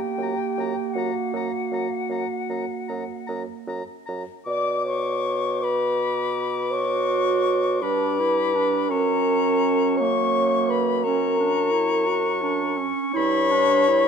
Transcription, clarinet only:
Already playing: A#3
6.73 F#4
7.82 D4
8.20 E4
8.55 D4
8.91 C#4
10.01 A#3
11.06 C#4
11.39 D4
11.72 E4
12.07 F#4
12.42 D4
12.78 C#4
13.14 E4
13.51 D4
13.88 E4

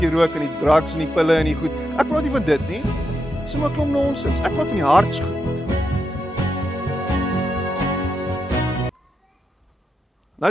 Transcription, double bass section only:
Already playing: C#2
0.66 C#2
1.39 C#2
2.12 C#2
2.84 E1
3.08 E1
3.55 E1
4.03 E1
4.26 E1
4.50 E1
4.98 E1
5.46 E1
5.69 F#1
5.91 F#1
6.39 F#1
6.86 F#1
7.10 F#1
7.33 F#1
7.80 F#1
8.27 F#1
8.51 B1
8.76 B1

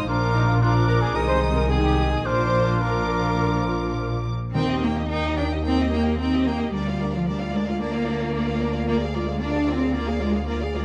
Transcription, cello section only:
0.08 A#2
1.15 C3
2.26 A#2
4.55 C4
4.83 A#3
5.10 D#4
5.37 D4
5.64 C4
5.91 A#3
6.19 C4
6.46 A#3
6.73 G3
7.14 F3
7.27 G3
7.53 G#3
7.80 A#3
8.87 A#3
9.14 G#3
9.40 D4
9.68 C4
9.94 A#3
10.21 G#3
10.47 A#3
10.73 G#3

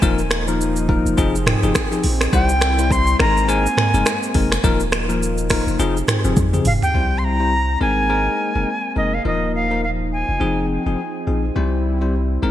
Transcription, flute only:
2.34 G5
2.92 C6
3.21 A#5
3.49 G#5
6.67 F5
6.83 G5
7.18 C6
7.24 A#5
7.82 G#5
8.97 D#5
9.14 F5
9.26 D#5
9.55 F5
9.84 F5
10.13 G#5

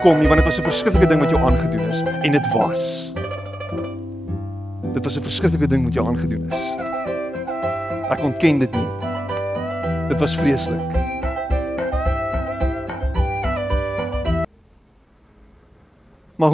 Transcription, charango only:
Already playing: B4 D#5 F#5
0.11 B4 D#5 F#5
0.25 D#5 F#5
0.38 B4 D#5 F#5
0.66 B4 D#5 F#5
0.80 D#5 F#5
0.94 E4 G4 B4 E5 G5
1.22 E4 B4 E5 G5
1.35 E4 B4 G5
1.50 E4 G4 B4 E5 G5
1.78 E4 B4 E5 G5
1.91 E4 B4 G5
2.06 C5 G5
2.13 G5
2.21 G5
2.28 G5
2.36 G5
2.43 G5
2.51 G5
2.61 C5 E5
3.16 G4 D5
3.24 D5
3.31 D5
3.38 D5
3.46 D5
3.53 D5
3.60 D5
3.69 D5
3.78 D5
3.84 D5
6.51 E4 G4 C5 E5 G5
6.78 E4 C5 E5 G5
6.92 E4 C5 G5
7.06 E4 G4 C5 E5 G5
7.34 E4 C5 E5 G5
7.47 E4 C5 G5
7.62 E4 G4 C5 E5 G5
7.89 E4 C5 E5 G5
8.04 E4 C5 G5
8.17 E4 G4 C5 E5 G5
8.45 E4 C5 E5 G5
8.59 E4 C5 G5
8.73 G4 B4 D5 G5 B5
9.00 B4 D5 G5 B5
9.15 B4 D5 B5
9.28 G4 B4 D5 G5 B5
9.55 B4 D5 G5 B5
9.70 B4 D5 B5
9.83 E4 G4 B4 E5 G5
10.10 E4 B4 E5 G5
10.23 E4 B4 G5
10.38 E4 G4 B4 E5 G5
10.65 E4 B4 E5 G5
10.79 E4 B4 G5
10.94 E4 G4 C5 E5 G5
11.21 E4 C5 E5 G5
11.36 E4 C5 G5
11.50 E4 G4 C5 E5 G5
11.78 E4 C5 E5 G5
11.91 E4 C5 G5
12.05 E4 G4 C5 E5 G5
12.32 E4 C5 E5 G5
12.46 E4 C5 G5
12.60 E4 G4 C5 E5 G5
12.87 E4 C5 E5 G5
13.00 E4 C5 G5
13.14 G4 B4 D5 G5 B5
13.42 B4 D5 G5 B5
13.56 B4 D5 B5
13.70 G4 B4 D5 G5 B5
13.97 B4 D5 G5 B5
14.12 B4 D5 B5
14.25 E4 G4 E5 G5 B5

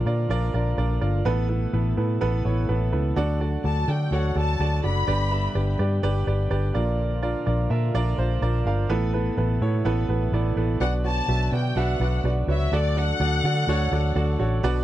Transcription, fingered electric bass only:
0.06 A#2
0.29 A#1
0.54 A#1
0.78 A#1
1.01 G1
1.25 A1
1.73 A1
1.97 A2
2.22 A1
2.45 A1
2.69 A1
2.93 C#2
3.16 D2
3.64 D2
3.88 D3
4.11 D2
4.35 D2
4.59 D2
4.84 F#1
5.08 G1
5.55 G1
5.79 G2
6.03 G1
6.27 G1
6.50 G1
6.75 A#1
7.47 A#1
7.70 A#2
7.94 A#1
8.18 A#1
8.41 A#1
8.65 G1
8.90 A1
9.37 A1
9.61 A2
9.85 A1
10.09 A1
10.32 A1
10.56 A1
10.80 B1
11.28 B1
11.52 B2
11.76 B1
12.00 B1
12.24 B1
12.47 C#2
12.72 D2
13.20 D2
13.44 D3
13.67 D2
13.92 D2
14.15 D2
14.39 A1
14.63 B1

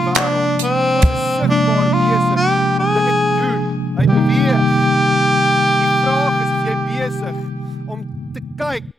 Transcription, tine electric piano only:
Already playing: C3 F3 G#3 A#3 D4
1.42 C3 F3
1.46 G#3 A#3
1.51 D4
3.99 C3
4.03 D#3
4.07 G3
4.12 A#3
4.17 D#4

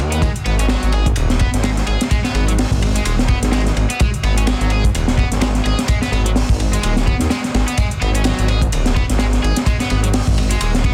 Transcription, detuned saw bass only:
0.00 D#2
0.46 G#1
0.83 G#1
1.17 D#1
1.54 G#1
1.87 G#1
2.34 G#1
2.71 G#1
3.06 D#1
3.42 G#1
3.76 G#1
4.23 G#1
4.61 G#1
4.94 D#1
5.31 G#1
5.65 G#1
6.12 G#1
6.49 G#1
6.84 D#1
7.21 D#2
7.54 G#1
8.02 G#1
8.39 G#1
8.73 D#1
9.10 G#1
9.44 G#1
9.91 G#1
10.27 G#1
10.62 D#1

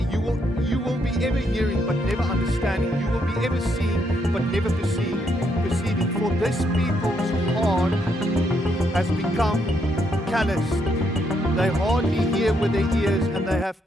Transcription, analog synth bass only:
0.13 F2
0.28 A#1
0.43 A#1
0.57 D2
0.72 D2
0.87 D3
1.01 A#1
1.16 F2
1.31 A#1
1.45 A#1
1.60 D2
1.75 D2
1.89 D3
2.04 A#1
2.19 F2
2.33 A#1
2.48 A#1
2.63 D2
2.77 D2
2.92 D3
3.07 A#1
3.22 F2
3.36 A#2
3.51 F2
3.65 A#1
3.80 F2
3.95 F2
4.10 F2
4.24 F2
4.39 C3
4.54 F2
4.68 F2
4.83 G#2
4.98 A#2
5.12 G#3
5.27 F2
5.42 C3
5.57 F2
5.71 F2
5.86 G#2
6.01 A#2
6.15 G#3
6.30 F2
6.45 C3
6.60 F2
6.74 F2
6.89 G#2
7.04 A#2
7.18 G#3
7.33 F2
7.48 C3
7.63 F2
7.77 F2
7.92 G#2
8.06 A#2
8.21 G#3
8.36 F2
8.50 C3
8.65 F2
8.80 F2
8.95 G2
9.09 G2
9.24 G3
9.39 D#2
9.53 A#2
9.68 D#2
9.83 D#2
9.98 G2
10.12 G2
10.27 G3
10.42 D#2
10.57 A#2
10.71 D#2
10.86 D#2
11.01 G2
11.16 G2
11.30 G3
11.45 D#2
11.60 A#2
11.75 D#2
11.89 D#2
12.04 G2
12.18 G2
12.33 G3
12.48 D#2
12.62 A#2
12.77 D#2
12.92 D#2
13.07 G2
13.21 G2
13.36 G3
13.51 D#2

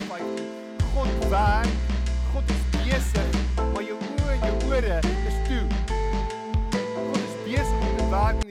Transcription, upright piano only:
0.19 A3 C4 E4 G4
1.03 A3 C4 E4 G4
1.21 A3 C4 E4 G4
3.15 A3 C4 E4 G4
3.57 A3 C4 E4 A4
4.42 A3 C4 E4 G4
4.60 A3 C4 E4 G4
6.95 A3 C4 E4 G4
7.80 A3 C4 E4 G4
7.98 A3 C4 E4 G4

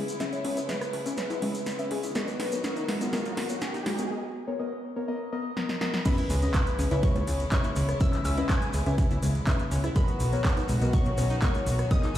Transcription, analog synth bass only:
Already playing: C#2
0.45 C#2
0.93 C#2
1.06 C#2
1.30 C#2
1.42 C#2
1.91 C#2
2.40 B1
2.88 B1
3.01 B1
3.25 B1
3.37 B1
3.86 B1
6.30 C#2
6.79 C#2
6.91 C#2
7.16 C#2
7.27 C#2
7.76 C#2
8.25 C#2
8.74 C#2
8.86 C#2
9.11 C#2
9.23 C#2
9.71 C#2
10.20 B1
10.69 B1
10.82 B1
11.06 B1
11.18 B1
11.67 B1

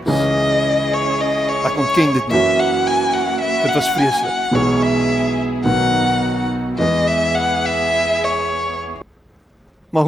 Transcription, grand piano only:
0.06 C#2 C#3 E3 G#3 C#4 G#4
2.30 F#2 E3 F#3 A#3 C#4
2.34 F#4
4.51 B1 B2 E3 G#3 B3 G#4
5.64 B1 B2 D#3 F#3 B3 F#4
6.78 E2 E3 G#3 B3 G#4

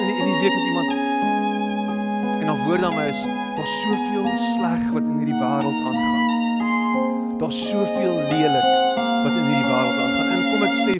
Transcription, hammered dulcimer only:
Already playing: B3 G#4
0.20 C#4
0.88 G#4
1.22 G#3
1.88 G#4
2.23 B3
2.90 G#4
3.24 B3
3.57 G#4
3.90 B3
4.24 A#3
4.58 A#4
4.92 D#4
5.59 A#4
5.93 A#3
6.60 G#4
6.94 C4
7.62 G#4
7.95 C4
8.29 G#4
8.63 C4
8.96 A#3
9.30 A#4
9.63 C#4
10.30 A#4
10.63 A#3

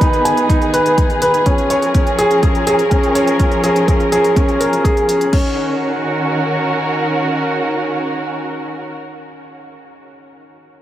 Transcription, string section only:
Already playing: D#3 B3 G#4 B4
1.47 F3
1.70 C#4 A#4
5.34 D#3
5.41 C#4
5.48 F#4
5.55 A#4

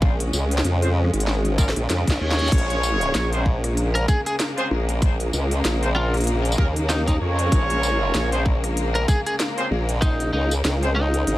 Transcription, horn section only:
0.82 C4 C#4 F4 G#4 C5
1.58 A#3 C#4 F4 G#4 A#4
2.21 C#4 F4 G#4 C#5
3.33 C4 C#4 F4 G#4 C5
4.57 C4 C#4 F4 G#4 C5
5.82 C4 C#4 F4 G#4 C5
6.58 A#3 C#4 F4 G#4 A#4
7.21 C#4 F4 G#4 C#5
8.32 C4 C#4 F4 G#4 C5
9.57 C4 C#4 F4 G#4 C5
10.82 C4 C#4 F4 G#4 C5

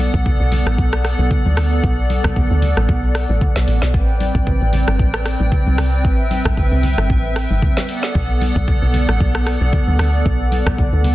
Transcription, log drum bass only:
0.14 B1
0.40 B1
0.66 A1
0.78 B1
1.19 B1
1.45 D2
1.57 D2
1.84 B1
2.24 B1
2.51 D2
2.77 A1
2.89 B1
3.30 A1
3.56 B1
3.68 A1
3.82 B1
3.94 A1
4.35 A1
4.61 A1
4.88 G1
4.99 A1
5.40 A1
5.67 C2
5.78 C2
6.05 A1
6.45 A1
6.72 C2
6.98 G1
7.10 A1
7.51 G1
8.15 B1
8.56 B1
8.82 B1
9.09 A1
9.20 B1
9.61 B1
9.88 D2
9.99 D2
10.26 B1
10.66 B1
10.93 D2

